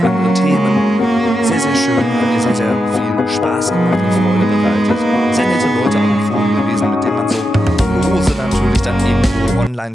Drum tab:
HH |----------------|----------------|----------------|----------------|
SD |----------------|----------------|----------------|------------o---|
T2 |----------------|----------------|----------------|--------------o-|
FT |----------------|----------------|----------------|---------------o|
BD |----------------|----------------|----------------|----------------|

HH |x-x-x-x-x-x-x-x-|
SD |----o-------o---|
T2 |----------------|
FT |----------------|
BD |o---o---o---o---|